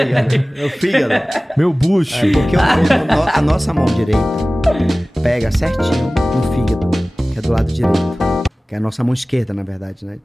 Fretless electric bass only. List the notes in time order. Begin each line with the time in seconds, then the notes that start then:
2.34 F1
2.74 F2
3.00 muted fretless electric bass stroke
3.11 A#1
3.25 muted fretless electric bass stroke
3.36 D2
3.77 F2
4.13 F1
4.40 F1
4.80 F2
5.05 muted fretless electric bass stroke
5.16 D#2
5.30 muted fretless electric bass stroke
5.41 F1
5.80 F2
6.17 F1
6.42 F1
6.81 F2
7.07 muted fretless electric bass stroke
7.19 C2
7.33 muted fretless electric bass stroke
7.44 D#2
7.84 F2
8.21 F1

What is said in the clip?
É o fígado. Meu bucho. Porque o- o- a nossa mão direita pega certinho no fígado, que é do lado direito. Que é a nossa mão esquerda, na verdade, né?